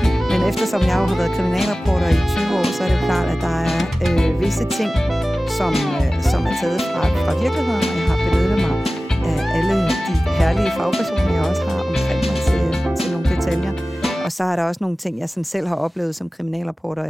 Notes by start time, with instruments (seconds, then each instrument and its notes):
0.02 fingered electric bass A1, clean electric guitar E3 C4 E4 G4, reed electric piano B3 C4 E4 G4, horn section G4 A4 E5, harmonica A4, kick, closed hi-hat
0.17 muted clean electric guitar stroke
0.21 harmonica B4
0.29 fingered electric bass A1, clean electric guitar E3 C4 E4 G4, closed hi-hat
0.39 reed electric piano B3 C4 E4, harmonica B4, muted clean electric guitar stroke
0.43 reed electric piano G4
0.56 harmonica A4, snare, closed hi-hat
0.69 muted clean electric guitar stroke
0.73 harmonica C5
0.81 fingered electric bass A1, clean electric guitar E3 C4 E4 G4, kick, closed hi-hat
0.90 harmonica B4
0.94 reed electric piano B3 C4 E4 G4, muted clean electric guitar stroke
1.07 harmonica A4, muted clean electric guitar stroke, closed hi-hat
1.20 muted clean electric guitar stroke
1.32 muted clean electric guitar stroke, closed hi-hat
1.58 clean electric guitar E3 C4 E4 G4, snare, closed hi-hat
1.71 clean electric guitar E3 C4 E4 G4
1.85 fingered electric bass E2, harmonica G#4, muted clean electric guitar stroke, kick, closed hi-hat
1.97 clean electric guitar C4 E4 G4
2.10 fingered electric bass E1, clean electric guitar F3 B3 D4 G#4, reed electric piano B3 D4 F4 G#4, horn section F4 G#4 D5, kick, closed hi-hat
2.23 muted clean electric guitar stroke
2.36 clean electric guitar F3 B3 D4 G#4, snare, closed hi-hat
2.49 reed electric piano B3 D4 F4 B4, muted clean electric guitar stroke
2.63 snare, closed hi-hat
2.74 muted clean electric guitar stroke
2.87 fingered electric bass B1, clean electric guitar F3 B3 D4 G#4, kick, closed hi-hat
3.00 reed electric piano B3 D4 F4 G#4, muted clean electric guitar stroke
3.14 muted clean electric guitar stroke, closed hi-hat
3.27 muted clean electric guitar stroke
3.39 muted clean electric guitar stroke, closed hi-hat
3.65 clean electric guitar F3 B3 D4 G#4, snare
3.78 clean electric guitar F3 B3 D4 G#4, high tom
3.92 fingered electric bass E1, muted clean electric guitar stroke, mid tom
4.04 clean electric guitar B3 D4 G#4, floor tom
4.16 fingered electric bass A1, clean electric guitar G3 C4 E4 A4, reed electric piano C4 E4 G4 B4, horn section C4 G4 A4, kick, closed hi-hat
4.30 muted clean electric guitar stroke
4.43 fingered electric bass A1, clean electric guitar G3 C4 E4 A4, snare, closed hi-hat
4.56 reed electric piano C4 E4 G4 D5, muted clean electric guitar stroke
4.70 harmonica G5, snare, closed hi-hat
4.82 harmonica E5, muted clean electric guitar stroke
4.94 fingered electric bass A1, clean electric guitar G3 C4 E4 A4, harmonica D5, kick, closed hi-hat
5.08 reed electric piano C4 E4 G4 B4, harmonica E5, muted clean electric guitar stroke
5.21 harmonica D5, muted clean electric guitar stroke, closed hi-hat
5.34 harmonica C5, muted clean electric guitar stroke
5.47 harmonica A4, muted clean electric guitar stroke, closed hi-hat
5.72 clean electric guitar G3 C4 E4 A4, snare, closed hi-hat
5.86 clean electric guitar G3 C4 E4 A4
6.00 fingered electric bass E2, kick, closed hi-hat
6.12 clean electric guitar C4 E4 A4
6.24 fingered electric bass A1, reed electric piano C4 E4 G4 B4, harmonica G5, kick, closed hi-hat
6.38 muted clean electric guitar stroke
6.45 harmonica A5
6.51 clean electric guitar G3 C4 E4 A4, snare, closed hi-hat
6.61 reed electric piano C4 E4, harmonica G5, muted clean electric guitar stroke
6.65 reed electric piano G4 B4
6.78 harmonica E5, snare, closed hi-hat
6.90 muted clean electric guitar stroke
6.97 harmonica C5
7.02 fingered electric bass E2, clean electric guitar G3 C4 E4 A4, kick, closed hi-hat
7.14 reed electric piano C4 E4 G4 B4, harmonica G4 B4 D5, muted clean electric guitar stroke
7.28 muted clean electric guitar stroke, closed hi-hat
7.33 harmonica C5
7.42 muted clean electric guitar stroke
7.48 harmonica A4
7.54 muted clean electric guitar stroke, closed hi-hat
7.80 clean electric guitar G3 C4 E4 A4, snare, closed hi-hat
7.93 clean electric guitar G3 C4 E4 A4
8.07 fingered electric bass A1, muted clean electric guitar stroke, kick, closed hi-hat
8.19 clean electric guitar C4 E4 A4
8.32 fingered electric bass A1, reed electric piano C4 E4 G4 A4, kick, closed hi-hat
8.45 muted clean electric guitar stroke
8.58 fingered electric bass A1, clean electric guitar G3 C4 E4 A4, closed hi-hat
8.70 reed electric piano C4 E4 G4 A4, muted clean electric guitar stroke
8.85 snare, closed hi-hat
8.97 muted clean electric guitar stroke
9.10 fingered electric bass A1, clean electric guitar G3 C4 E4 A4, kick, closed hi-hat
9.21 reed electric piano C4 E4 G4 B4, muted clean electric guitar stroke
9.35 harmonica A5, muted clean electric guitar stroke, closed hi-hat
9.49 muted clean electric guitar stroke
9.62 muted clean electric guitar stroke, closed hi-hat
9.73 harmonica E5
9.87 clean electric guitar G3 C4 E4 A4, harmonica A5, snare, closed hi-hat
10.00 clean electric guitar G3 C4 E4 A4
10.08 harmonica G5
10.13 fingered electric bass E2, muted clean electric guitar stroke, kick, closed hi-hat
10.26 clean electric guitar C4 E4 A4, harmonica D5
10.38 fingered electric bass A1, reed electric piano C4 E4 G4 B4, harmonica G5, kick, closed hi-hat
10.53 muted clean electric guitar stroke
10.58 harmonica E5
10.66 clean electric guitar G3 C4 E4 A4, closed hi-hat
10.76 reed electric piano C4 E4 G4 D5, harmonica C5, muted clean electric guitar stroke
10.92 harmonica E5, snare, closed hi-hat
11.04 harmonica D5, muted clean electric guitar stroke
11.16 fingered electric bass E2, clean electric guitar G3 C4 E4 A4, kick, closed hi-hat
11.27 reed electric piano C4 E4 G4, harmonica A4, muted clean electric guitar stroke
11.31 reed electric piano A4
11.43 harmonica D5, muted clean electric guitar stroke, closed hi-hat
11.56 muted clean electric guitar stroke
11.62 harmonica C5
11.68 muted clean electric guitar stroke, closed hi-hat
11.78 harmonica C5
11.94 fingered electric bass C2, clean electric guitar G3 C4 E4 A4, snare
12.08 clean electric guitar G3 C4 E4 A4
12.21 fingered electric bass D2, muted clean electric guitar stroke, snare
12.34 clean electric guitar C4 E4 A4, snare
12.46 fingered electric bass D2, horn section F3 D4 C5, reed electric piano C4 E4 F4 A4, clean electric guitar C4 F4 A4, kick, closed hi-hat
12.60 muted clean electric guitar stroke
12.72 fingered electric bass D2, clean electric guitar C4 F4 A4, snare, closed hi-hat
12.85 reed electric piano C4 E4 F4 G4, muted clean electric guitar stroke
12.99 snare, closed hi-hat
13.12 muted clean electric guitar stroke
13.25 fingered electric bass D2, clean electric guitar C4 F4 A4, kick, closed hi-hat
13.37 reed electric piano C4 E4 F4 A4, muted clean electric guitar stroke
13.51 muted clean electric guitar stroke, closed hi-hat
13.63 muted clean electric guitar stroke
13.77 muted clean electric guitar stroke, closed hi-hat
14.03 clean electric guitar C4 F4 A4, harmonica G4 B4 D5, snare, closed hi-hat
14.16 clean electric guitar C4 F4 A4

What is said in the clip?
men eftersom jeg jo har været kriminalreporter i 20 år, så er det jo klart, at der er øh, visse ting, som, øh, som er taget fra, fra virkeligheden, og jeg har benyttet mig af alle de herlige fagpersoner, jeg også har omkring mig til, til nogle detaljer. Og så er der også nogle ting, jeg sådan selv har oplevet som kriminalreporter, og,